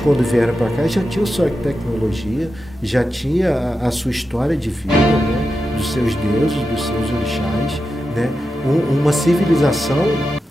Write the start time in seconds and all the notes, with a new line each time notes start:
Already playing: A#1 A#2 F3 D4 A#4
0.22 A#2 A6
0.69 A#2
1.16 A#3
1.63 A#3
2.09 C2
4.90 D2 D3 A3 F4 D5 C6, impact
5.38 D3
5.85 D3
6.32 D3
6.78 D4 D5 D6
7.25 D4
7.72 D2 D3 A3 F4 D5
8.18 D3
8.66 D3
9.13 D3 C5 C6
9.59 D4
10.06 D4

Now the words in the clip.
quando vieram para cá, já tinham sua tecnologia, já tinha a, a, sua história de vida, né? dos seus deuses, dos seus orixás, né? Um, uma civilização